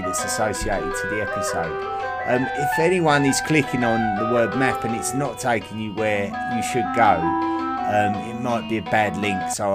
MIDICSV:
0, 0, Header, 1, 3, 480
1, 0, Start_track
1, 0, Key_signature, 1, "minor"
1, 0, Tempo, 361882
1, 475, Time_signature, 4, 2, 24, 8
1, 12647, End_track
2, 0, Start_track
2, 0, Title_t, "Clarinet"
2, 0, Program_c, 0, 71
2, 43, Note_on_c, 0, 75, 83
2, 267, Note_on_c, 0, 72, 91
2, 287, Note_off_c, 0, 75, 0
2, 519, Note_on_c, 0, 71, 78
2, 539, Note_off_c, 0, 72, 0
2, 734, Note_off_c, 0, 71, 0
2, 742, Note_on_c, 0, 64, 42
2, 954, Note_off_c, 0, 64, 0
2, 1005, Note_on_c, 0, 67, 81
2, 1220, Note_off_c, 0, 67, 0
2, 1232, Note_on_c, 0, 71, 90
2, 1489, Note_on_c, 0, 72, 86
2, 1509, Note_off_c, 0, 71, 0
2, 1737, Note_on_c, 0, 75, 102
2, 1757, Note_off_c, 0, 72, 0
2, 1967, Note_on_c, 0, 71, 89
2, 1986, Note_off_c, 0, 75, 0
2, 2181, Note_off_c, 0, 71, 0
2, 2204, Note_on_c, 0, 67, 85
2, 2457, Note_on_c, 0, 69, 74
2, 2477, Note_off_c, 0, 67, 0
2, 2666, Note_off_c, 0, 69, 0
2, 2678, Note_on_c, 0, 72, 87
2, 2916, Note_on_c, 0, 76, 82
2, 2936, Note_off_c, 0, 72, 0
2, 3070, Note_on_c, 0, 81, 94
2, 3090, Note_off_c, 0, 76, 0
2, 3222, Note_on_c, 0, 79, 91
2, 3242, Note_off_c, 0, 81, 0
2, 3398, Note_on_c, 0, 78, 93
2, 3417, Note_off_c, 0, 79, 0
2, 3599, Note_off_c, 0, 78, 0
2, 3607, Note_on_c, 0, 81, 120
2, 3747, Note_off_c, 0, 81, 0
2, 4103, Note_on_c, 0, 81, 87
2, 4348, Note_on_c, 0, 79, 86
2, 4368, Note_off_c, 0, 81, 0
2, 4572, Note_off_c, 0, 79, 0
2, 4599, Note_on_c, 0, 71, 50
2, 4812, Note_off_c, 0, 71, 0
2, 4854, Note_on_c, 0, 76, 96
2, 5070, Note_on_c, 0, 79, 115
2, 5090, Note_off_c, 0, 76, 0
2, 5312, Note_on_c, 0, 78, 97
2, 5332, Note_off_c, 0, 79, 0
2, 5533, Note_off_c, 0, 78, 0
2, 5544, Note_on_c, 0, 75, 100
2, 5792, Note_on_c, 0, 71, 86
2, 5812, Note_off_c, 0, 75, 0
2, 6001, Note_off_c, 0, 71, 0
2, 6009, Note_on_c, 0, 67, 81
2, 6243, Note_on_c, 0, 69, 76
2, 6263, Note_off_c, 0, 67, 0
2, 6959, Note_off_c, 0, 69, 0
2, 8147, Note_on_c, 0, 57, 86
2, 8374, Note_off_c, 0, 57, 0
2, 8387, Note_on_c, 0, 59, 83
2, 8837, Note_off_c, 0, 59, 0
2, 8859, Note_on_c, 0, 59, 87
2, 9081, Note_off_c, 0, 59, 0
2, 9088, Note_on_c, 0, 60, 102
2, 9337, Note_on_c, 0, 63, 114
2, 9357, Note_off_c, 0, 60, 0
2, 9570, Note_off_c, 0, 63, 0
2, 9578, Note_on_c, 0, 64, 98
2, 10032, Note_off_c, 0, 64, 0
2, 10053, Note_on_c, 0, 60, 85
2, 10286, Note_off_c, 0, 60, 0
2, 10307, Note_on_c, 0, 59, 92
2, 10795, Note_on_c, 0, 57, 84
2, 10815, Note_off_c, 0, 59, 0
2, 11514, Note_off_c, 0, 57, 0
2, 12023, Note_on_c, 0, 57, 81
2, 12253, Note_on_c, 0, 59, 84
2, 12273, Note_off_c, 0, 57, 0
2, 12647, Note_off_c, 0, 59, 0
2, 12647, End_track
3, 0, Start_track
3, 0, Title_t, "Cuban tres"
3, 0, Program_c, 1, 25
3, 0, Note_on_c, 1, 63, 67
3, 223, Note_off_c, 1, 63, 0
3, 239, Note_on_c, 1, 59, 85
3, 702, Note_off_c, 1, 59, 0
3, 724, Note_on_c, 1, 64, 78
3, 952, Note_off_c, 1, 64, 0
3, 958, Note_on_c, 1, 59, 85
3, 1189, Note_off_c, 1, 59, 0
3, 1206, Note_on_c, 1, 64, 73
3, 1666, Note_off_c, 1, 64, 0
3, 1689, Note_on_c, 1, 67, 63
3, 2148, Note_off_c, 1, 67, 0
3, 2168, Note_on_c, 1, 60, 81
3, 2394, Note_off_c, 1, 60, 0
3, 2410, Note_on_c, 1, 60, 79
3, 2636, Note_off_c, 1, 60, 0
3, 2647, Note_on_c, 1, 66, 77
3, 3107, Note_off_c, 1, 66, 0
3, 3127, Note_on_c, 1, 71, 72
3, 3587, Note_off_c, 1, 71, 0
3, 3608, Note_on_c, 1, 63, 67
3, 4067, Note_off_c, 1, 63, 0
3, 4085, Note_on_c, 1, 59, 86
3, 4546, Note_off_c, 1, 59, 0
3, 4566, Note_on_c, 1, 64, 75
3, 4793, Note_off_c, 1, 64, 0
3, 4812, Note_on_c, 1, 59, 89
3, 5036, Note_off_c, 1, 59, 0
3, 5050, Note_on_c, 1, 64, 76
3, 5509, Note_off_c, 1, 64, 0
3, 5521, Note_on_c, 1, 67, 70
3, 5984, Note_off_c, 1, 67, 0
3, 5994, Note_on_c, 1, 60, 88
3, 6227, Note_off_c, 1, 60, 0
3, 6243, Note_on_c, 1, 60, 86
3, 6472, Note_off_c, 1, 60, 0
3, 6487, Note_on_c, 1, 66, 77
3, 6947, Note_off_c, 1, 66, 0
3, 6963, Note_on_c, 1, 71, 76
3, 7425, Note_off_c, 1, 71, 0
3, 7444, Note_on_c, 1, 63, 68
3, 7905, Note_off_c, 1, 63, 0
3, 7925, Note_on_c, 1, 59, 83
3, 8153, Note_off_c, 1, 59, 0
3, 8403, Note_on_c, 1, 64, 73
3, 8632, Note_off_c, 1, 64, 0
3, 8637, Note_on_c, 1, 59, 78
3, 8869, Note_off_c, 1, 59, 0
3, 8880, Note_on_c, 1, 64, 69
3, 9343, Note_off_c, 1, 64, 0
3, 9359, Note_on_c, 1, 67, 72
3, 9823, Note_off_c, 1, 67, 0
3, 9837, Note_on_c, 1, 60, 81
3, 10050, Note_off_c, 1, 60, 0
3, 10066, Note_on_c, 1, 60, 79
3, 10303, Note_off_c, 1, 60, 0
3, 10310, Note_on_c, 1, 66, 73
3, 10777, Note_off_c, 1, 66, 0
3, 10796, Note_on_c, 1, 71, 77
3, 11261, Note_off_c, 1, 71, 0
3, 11267, Note_on_c, 1, 63, 74
3, 11736, Note_off_c, 1, 63, 0
3, 11754, Note_on_c, 1, 59, 78
3, 12219, Note_off_c, 1, 59, 0
3, 12237, Note_on_c, 1, 64, 74
3, 12468, Note_off_c, 1, 64, 0
3, 12479, Note_on_c, 1, 59, 80
3, 12647, Note_off_c, 1, 59, 0
3, 12647, End_track
0, 0, End_of_file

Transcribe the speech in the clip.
that's associated to the episode. Um, if anyone is clicking on the word map and it's not taking you where you should go, um, it might be a bad link. So